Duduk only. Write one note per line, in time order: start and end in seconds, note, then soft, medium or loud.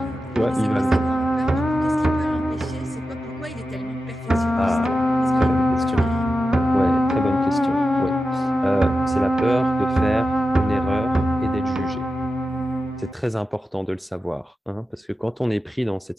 0.35 1.50 C4 medium
1.49 2.61 D#4 medium
4.28 4.87 A#3 medium
4.85 5.97 C4 medium
5.96 6.54 A#3 medium
6.53 7.10 C4 loud
7.09 8.23 C#4 loud
8.24 13.01 C4 medium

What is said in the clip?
C'est quoi sa grande peur du coup? Qu'est-ce qui peut l'empêcher? C'est quoi? Pourquoi il est tellement perfectionniste? Ah, Est-ce très bonne question. Ouais, très bonne question. Ouais, euh, c'est la peur de faire une erreur et d'être jugé. Hmm. C'est très important de le savoir, hein, parce que quand on est pris dans cette